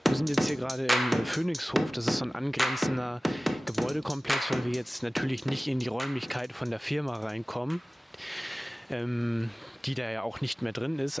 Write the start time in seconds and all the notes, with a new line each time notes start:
0.06 kick, closed hi-hat
0.27 closed hi-hat
0.34 kick, closed hi-hat
0.41 closed hi-hat
0.48 closed hi-hat
0.70 closed hi-hat
0.91 clap, closed hi-hat
1.12 kick, closed hi-hat
1.33 closed hi-hat
1.55 closed hi-hat
1.76 kick
2.08 kick
2.61 clap
2.82 kick
3.25 kick
3.46 kick, closed hi-hat
3.68 closed hi-hat
3.75 kick, closed hi-hat
3.82 closed hi-hat
3.89 closed hi-hat
4.10 closed hi-hat
4.31 clap, closed hi-hat
4.53 kick, closed hi-hat
4.74 closed hi-hat
4.95 closed hi-hat
5.16 kick, closed hi-hat
5.38 closed hi-hat
5.48 kick
5.59 closed hi-hat
5.80 closed hi-hat
6.02 clap, closed hi-hat
6.23 kick, closed hi-hat
6.28 closed hi-hat
6.34 closed hi-hat
6.39 closed hi-hat
6.44 closed hi-hat
6.65 closed hi-hat
6.87 closed hi-hat
7.08 closed hi-hat
7.15 closed hi-hat
7.22 closed hi-hat
7.29 closed hi-hat
7.50 closed hi-hat
7.72 clap, closed hi-hat
7.93 closed hi-hat
8.14 closed hi-hat
8.36 closed hi-hat
8.57 closed hi-hat
8.78 closed hi-hat
8.85 closed hi-hat
8.92 closed hi-hat
8.99 closed hi-hat
9.21 closed hi-hat
9.42 clap, closed hi-hat
9.63 closed hi-hat
9.74 closed hi-hat
9.85 closed hi-hat
10.06 closed hi-hat